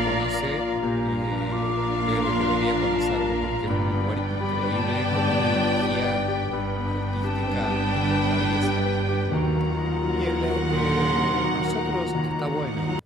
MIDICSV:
0, 0, Header, 1, 10, 480
1, 0, Start_track
1, 0, Tempo, 720288
1, 538, Time_signature, 4, 2, 24, 8
1, 2927, Tempo, 705882
1, 8776, End_track
2, 0, Start_track
2, 0, Title_t, "Flute"
2, 0, Program_c, 0, 73
2, 0, Note_on_c, 0, 82, 69
2, 538, Note_off_c, 0, 82, 0
2, 542, Note_on_c, 0, 82, 57
2, 1013, Note_on_c, 0, 86, 59
2, 1023, Note_off_c, 0, 82, 0
2, 1486, Note_on_c, 0, 84, 69
2, 1496, Note_off_c, 0, 86, 0
2, 1718, Note_off_c, 0, 84, 0
2, 1722, Note_on_c, 0, 82, 70
2, 1961, Note_on_c, 0, 81, 65
2, 1971, Note_off_c, 0, 82, 0
2, 2199, Note_on_c, 0, 82, 65
2, 2209, Note_off_c, 0, 81, 0
2, 2444, Note_on_c, 0, 83, 59
2, 2454, Note_off_c, 0, 82, 0
2, 2758, Note_off_c, 0, 83, 0
2, 2924, Note_on_c, 0, 83, 65
2, 3170, Note_on_c, 0, 81, 63
2, 3180, Note_off_c, 0, 83, 0
2, 3894, Note_on_c, 0, 79, 61
2, 3904, Note_off_c, 0, 81, 0
2, 4367, Note_off_c, 0, 79, 0
2, 4371, Note_on_c, 0, 83, 67
2, 4858, Note_on_c, 0, 81, 69
2, 4868, Note_off_c, 0, 83, 0
2, 5794, Note_off_c, 0, 81, 0
2, 5798, Note_on_c, 0, 79, 66
2, 6286, Note_on_c, 0, 82, 66
2, 6296, Note_off_c, 0, 79, 0
2, 6761, Note_off_c, 0, 82, 0
2, 6765, Note_on_c, 0, 82, 61
2, 7068, Note_off_c, 0, 82, 0
2, 7244, Note_on_c, 0, 84, 66
2, 7720, Note_on_c, 0, 82, 70
2, 7730, Note_off_c, 0, 84, 0
2, 8685, Note_off_c, 0, 82, 0
2, 8691, Note_on_c, 0, 82, 56
2, 8776, Note_off_c, 0, 82, 0
2, 8776, End_track
3, 0, Start_track
3, 0, Title_t, "Violin section"
3, 0, Program_c, 1, 48
3, 0, Note_on_c, 1, 77, 75
3, 512, Note_off_c, 1, 77, 0
3, 550, Note_on_c, 1, 77, 75
3, 2428, Note_off_c, 1, 77, 0
3, 2453, Note_on_c, 1, 79, 74
3, 4345, Note_off_c, 1, 79, 0
3, 4378, Note_on_c, 1, 79, 78
3, 6254, Note_off_c, 1, 79, 0
3, 6275, Note_on_c, 1, 78, 78
3, 8175, Note_off_c, 1, 78, 0
3, 8200, Note_on_c, 1, 78, 73
3, 8776, Note_off_c, 1, 78, 0
3, 8776, End_track
4, 0, Start_track
4, 0, Title_t, "Violin section"
4, 0, Program_c, 2, 48
4, 0, Note_on_c, 2, 70, 70
4, 507, Note_off_c, 2, 70, 0
4, 539, Note_on_c, 2, 70, 71
4, 2422, Note_off_c, 2, 70, 0
4, 2456, Note_on_c, 2, 71, 72
4, 4347, Note_off_c, 2, 71, 0
4, 4376, Note_on_c, 2, 71, 69
4, 6253, Note_off_c, 2, 71, 0
4, 6291, Note_on_c, 2, 70, 69
4, 8183, Note_off_c, 2, 70, 0
4, 8211, Note_on_c, 2, 70, 68
4, 8776, Note_off_c, 2, 70, 0
4, 8776, End_track
5, 0, Start_track
5, 0, Title_t, "Clarinet"
5, 0, Program_c, 3, 71
5, 0, Note_on_c, 3, 65, 58
5, 539, Note_off_c, 3, 65, 0
5, 543, Note_on_c, 3, 67, 65
5, 775, Note_on_c, 3, 65, 60
5, 785, Note_off_c, 3, 67, 0
5, 1486, Note_off_c, 3, 65, 0
5, 1489, Note_on_c, 3, 65, 62
5, 2431, Note_off_c, 3, 65, 0
5, 2450, Note_on_c, 3, 62, 59
5, 3206, Note_off_c, 3, 62, 0
5, 3409, Note_on_c, 3, 67, 69
5, 3647, Note_on_c, 3, 65, 65
5, 3657, Note_off_c, 3, 67, 0
5, 3891, Note_on_c, 3, 63, 66
5, 3901, Note_off_c, 3, 65, 0
5, 4140, Note_on_c, 3, 62, 61
5, 4150, Note_off_c, 3, 63, 0
5, 4854, Note_on_c, 3, 60, 71
5, 4865, Note_off_c, 3, 62, 0
5, 5088, Note_on_c, 3, 59, 77
5, 5098, Note_off_c, 3, 60, 0
5, 5334, Note_on_c, 3, 62, 66
5, 5344, Note_off_c, 3, 59, 0
5, 5812, Note_on_c, 3, 67, 62
5, 5822, Note_off_c, 3, 62, 0
5, 6282, Note_on_c, 3, 66, 70
5, 6292, Note_off_c, 3, 67, 0
5, 6521, Note_off_c, 3, 66, 0
5, 6533, Note_on_c, 3, 65, 68
5, 7246, Note_on_c, 3, 63, 67
5, 7256, Note_off_c, 3, 65, 0
5, 7495, Note_on_c, 3, 62, 66
5, 7505, Note_off_c, 3, 63, 0
5, 7726, Note_off_c, 3, 62, 0
5, 7730, Note_on_c, 3, 63, 65
5, 7982, Note_on_c, 3, 65, 63
5, 7993, Note_off_c, 3, 63, 0
5, 8213, Note_off_c, 3, 65, 0
5, 8216, Note_on_c, 3, 66, 57
5, 8517, Note_off_c, 3, 66, 0
5, 8695, Note_on_c, 3, 65, 64
5, 8776, Note_off_c, 3, 65, 0
5, 8776, End_track
6, 0, Start_track
6, 0, Title_t, "Grand piano"
6, 0, Program_c, 4, 0
6, 0, Control_c, 4, 64, 127
6, 0, Note_on_c, 4, 53, 49
6, 0, Note_on_c, 4, 58, 51
6, 0, Note_on_c, 4, 62, 49
6, 0, Note_on_c, 4, 65, 48
6, 0, Note_on_c, 4, 70, 53
6, 63, Note_off_c, 4, 65, 0
6, 63, Note_on_c, 4, 65, 55
6, 153, Note_off_c, 4, 62, 0
6, 228, Note_off_c, 4, 70, 0
6, 228, Note_on_c, 4, 70, 51
6, 318, Note_off_c, 4, 65, 0
6, 398, Note_on_c, 4, 65, 56
6, 481, Note_off_c, 4, 70, 0
6, 550, Control_c, 4, 64, 0
6, 555, Note_off_c, 4, 58, 0
6, 556, Note_off_c, 4, 53, 0
6, 556, Note_on_c, 4, 46, 58
6, 645, Note_off_c, 4, 65, 0
6, 659, Control_c, 4, 64, 127
6, 717, Note_on_c, 4, 58, 47
6, 872, Note_on_c, 4, 62, 52
6, 959, Note_off_c, 4, 58, 0
6, 1022, Note_on_c, 4, 65, 51
6, 1115, Note_off_c, 4, 62, 0
6, 1178, Note_on_c, 4, 70, 46
6, 1268, Note_off_c, 4, 65, 0
6, 1338, Note_on_c, 4, 65, 48
6, 1427, Note_off_c, 4, 70, 0
6, 1469, Note_off_c, 4, 46, 0
6, 1498, Note_on_c, 4, 53, 46
6, 1588, Note_off_c, 4, 65, 0
6, 1656, Note_on_c, 4, 58, 49
6, 1750, Note_off_c, 4, 53, 0
6, 1814, Note_on_c, 4, 62, 51
6, 1909, Note_off_c, 4, 58, 0
6, 1972, Note_on_c, 4, 65, 57
6, 2068, Note_off_c, 4, 62, 0
6, 2127, Note_on_c, 4, 70, 52
6, 2226, Note_off_c, 4, 65, 0
6, 2293, Note_on_c, 4, 65, 56
6, 2384, Note_off_c, 4, 70, 0
6, 2451, Note_off_c, 4, 65, 0
6, 2460, Note_on_c, 4, 43, 58
6, 2462, Control_c, 4, 64, 0
6, 2575, Control_c, 4, 64, 127
6, 2619, Note_on_c, 4, 59, 43
6, 2776, Note_on_c, 4, 62, 49
6, 2868, Note_off_c, 4, 59, 0
6, 2934, Note_on_c, 4, 67, 55
6, 3027, Note_off_c, 4, 62, 0
6, 3093, Note_on_c, 4, 71, 52
6, 3187, Note_off_c, 4, 67, 0
6, 3252, Note_on_c, 4, 67, 51
6, 3346, Note_off_c, 4, 71, 0
6, 3386, Note_off_c, 4, 43, 0
6, 3411, Note_on_c, 4, 50, 53
6, 3507, Note_off_c, 4, 67, 0
6, 3576, Note_on_c, 4, 59, 49
6, 3666, Note_off_c, 4, 50, 0
6, 3727, Note_on_c, 4, 62, 46
6, 3829, Note_off_c, 4, 59, 0
6, 3893, Note_on_c, 4, 67, 56
6, 3984, Note_off_c, 4, 62, 0
6, 4046, Note_on_c, 4, 71, 54
6, 4147, Note_off_c, 4, 67, 0
6, 4212, Note_on_c, 4, 67, 59
6, 4304, Note_off_c, 4, 71, 0
6, 4381, Note_on_c, 4, 43, 59
6, 4383, Control_c, 4, 64, 0
6, 4467, Note_off_c, 4, 67, 0
6, 4482, Control_c, 4, 64, 127
6, 4535, Note_on_c, 4, 59, 48
6, 4702, Note_on_c, 4, 62, 49
6, 4789, Note_off_c, 4, 59, 0
6, 4863, Note_on_c, 4, 67, 54
6, 4951, Note_off_c, 4, 62, 0
6, 5024, Note_on_c, 4, 71, 49
6, 5111, Note_off_c, 4, 67, 0
6, 5180, Note_on_c, 4, 67, 51
6, 5270, Note_off_c, 4, 71, 0
6, 5304, Note_off_c, 4, 43, 0
6, 5342, Note_on_c, 4, 50, 52
6, 5427, Note_off_c, 4, 67, 0
6, 5496, Note_on_c, 4, 59, 49
6, 5586, Note_off_c, 4, 50, 0
6, 5643, Note_on_c, 4, 62, 54
6, 5742, Note_off_c, 4, 59, 0
6, 5806, Note_on_c, 4, 67, 58
6, 5895, Note_off_c, 4, 62, 0
6, 5961, Note_on_c, 4, 71, 52
6, 6056, Note_off_c, 4, 67, 0
6, 6119, Note_on_c, 4, 67, 58
6, 6214, Note_off_c, 4, 71, 0
6, 6274, Note_on_c, 4, 39, 61
6, 6278, Note_off_c, 4, 67, 0
6, 6290, Control_c, 4, 64, 0
6, 6384, Control_c, 4, 64, 127
6, 6434, Note_on_c, 4, 58, 47
6, 6594, Note_on_c, 4, 63, 51
6, 6693, Note_off_c, 4, 58, 0
6, 6756, Note_on_c, 4, 54, 58
6, 6853, Note_off_c, 4, 63, 0
6, 6918, Note_on_c, 4, 70, 52
6, 7013, Note_off_c, 4, 54, 0
6, 7074, Note_on_c, 4, 66, 50
6, 7175, Note_off_c, 4, 70, 0
6, 7212, Note_off_c, 4, 39, 0
6, 7230, Note_on_c, 4, 46, 46
6, 7334, Note_off_c, 4, 66, 0
6, 7405, Note_on_c, 4, 58, 50
6, 7494, Note_off_c, 4, 46, 0
6, 7568, Note_on_c, 4, 63, 48
6, 7661, Note_off_c, 4, 58, 0
6, 7721, Note_on_c, 4, 66, 57
6, 7823, Note_off_c, 4, 63, 0
6, 7879, Note_on_c, 4, 70, 51
6, 7978, Note_off_c, 4, 66, 0
6, 8045, Note_on_c, 4, 66, 52
6, 8137, Note_off_c, 4, 70, 0
6, 8201, Note_on_c, 4, 39, 57
6, 8215, Control_c, 4, 64, 0
6, 8300, Note_off_c, 4, 66, 0
6, 8340, Control_c, 4, 64, 127
6, 8364, Note_on_c, 4, 58, 42
6, 8524, Note_on_c, 4, 63, 48
6, 8622, Note_off_c, 4, 58, 0
6, 8692, Note_on_c, 4, 54, 52
6, 8776, Note_off_c, 4, 39, 0
6, 8776, Note_off_c, 4, 54, 0
6, 8776, Note_off_c, 4, 63, 0
6, 8776, End_track
7, 0, Start_track
7, 0, Title_t, "Viola section"
7, 0, Program_c, 5, 48
7, 0, Note_on_c, 5, 74, 78
7, 512, Note_off_c, 5, 74, 0
7, 541, Note_on_c, 5, 62, 73
7, 2424, Note_off_c, 5, 62, 0
7, 2450, Note_on_c, 5, 74, 78
7, 4344, Note_off_c, 5, 74, 0
7, 4369, Note_on_c, 5, 62, 78
7, 6250, Note_off_c, 5, 62, 0
7, 6276, Note_on_c, 5, 51, 73
7, 8176, Note_off_c, 5, 51, 0
7, 8211, Note_on_c, 5, 63, 72
7, 8776, Note_off_c, 5, 63, 0
7, 8776, End_track
8, 0, Start_track
8, 0, Title_t, "French horn section"
8, 0, Program_c, 6, 60
8, 0, Note_on_c, 6, 58, 78
8, 0, Note_on_c, 6, 74, 71
8, 517, Note_off_c, 6, 58, 0
8, 518, Note_off_c, 6, 74, 0
8, 544, Note_on_c, 6, 58, 73
8, 544, Note_on_c, 6, 62, 70
8, 2425, Note_off_c, 6, 58, 0
8, 2425, Note_off_c, 6, 62, 0
8, 2448, Note_on_c, 6, 74, 72
8, 2454, Note_on_c, 6, 59, 69
8, 4258, Note_off_c, 6, 59, 0
8, 4258, Note_off_c, 6, 74, 0
8, 4374, Note_on_c, 6, 62, 69
8, 4374, Note_on_c, 6, 71, 73
8, 6252, Note_off_c, 6, 62, 0
8, 6252, Note_off_c, 6, 71, 0
8, 6274, Note_on_c, 6, 58, 76
8, 6275, Note_on_c, 6, 54, 70
8, 8174, Note_off_c, 6, 58, 0
8, 8175, Note_off_c, 6, 54, 0
8, 8215, Note_on_c, 6, 54, 71
8, 8218, Note_on_c, 6, 58, 68
8, 8776, Note_off_c, 6, 54, 0
8, 8776, Note_off_c, 6, 58, 0
8, 8776, End_track
9, 0, Start_track
9, 0, Title_t, "Cello section"
9, 0, Program_c, 7, 48
9, 0, Note_on_c, 7, 46, 74
9, 511, Note_off_c, 7, 46, 0
9, 536, Note_on_c, 7, 46, 66
9, 2421, Note_off_c, 7, 46, 0
9, 2449, Note_on_c, 7, 43, 63
9, 4343, Note_off_c, 7, 43, 0
9, 4374, Note_on_c, 7, 43, 71
9, 6252, Note_off_c, 7, 43, 0
9, 6283, Note_on_c, 7, 39, 71
9, 8179, Note_off_c, 7, 39, 0
9, 8207, Note_on_c, 7, 39, 65
9, 8776, Note_off_c, 7, 39, 0
9, 8776, End_track
10, 0, Start_track
10, 0, Title_t, "Double bass section"
10, 0, Program_c, 8, 48
10, 0, Note_on_c, 8, 34, 67
10, 510, Note_off_c, 8, 34, 0
10, 536, Note_on_c, 8, 34, 69
10, 2421, Note_off_c, 8, 34, 0
10, 2446, Note_on_c, 8, 31, 65
10, 4341, Note_off_c, 8, 31, 0
10, 4371, Note_on_c, 8, 31, 72
10, 6250, Note_off_c, 8, 31, 0
10, 6279, Note_on_c, 8, 39, 70
10, 8177, Note_off_c, 8, 39, 0
10, 8205, Note_on_c, 8, 39, 61
10, 8776, Note_off_c, 8, 39, 0
10, 8776, End_track
0, 0, End_of_file